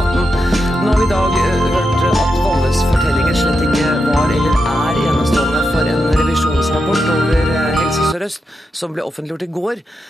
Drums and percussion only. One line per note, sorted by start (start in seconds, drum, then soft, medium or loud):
0.33 floor tom medium
0.52 snare loud
0.93 kick medium
0.93 floor tom medium
1.92 floor tom medium
2.13 snare loud
2.93 kick loud
2.93 floor tom medium
3.53 floor tom medium
3.73 snare medium
4.14 floor tom medium
4.53 kick medium
5.13 floor tom medium
5.33 snare loud
6.13 kick loud
6.13 floor tom loud
6.73 floor tom medium
6.93 snare medium
7.33 kick medium
7.33 floor tom medium